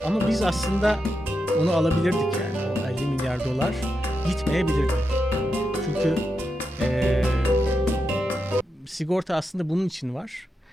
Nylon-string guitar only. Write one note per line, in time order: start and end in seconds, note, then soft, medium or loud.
0.00 0.39 B4 medium
1.06 1.50 G4 medium
1.48 1.68 B4 medium
1.68 2.11 C5 loud
2.12 2.32 G#4 medium
2.33 2.55 G4 medium
2.54 2.94 F4 medium
4.48 4.55 G4 medium
4.55 4.61 G#4 medium
4.61 4.89 G4 medium
4.90 5.10 B4 medium
5.11 5.55 C5 loud
5.55 5.76 G#4 medium
5.76 5.98 G4 medium
5.97 6.36 B4 medium
7.03 7.42 G4 medium
7.46 7.66 B4 loud
7.67 8.09 C5 medium
8.10 8.52 D5 loud
8.52 8.61 C5 medium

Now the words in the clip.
Ama biz aslında onu alabilirdik yani o 50 milyar dolar gitmeyebilirdi. Çünkü e, sigorta aslında bunun için var.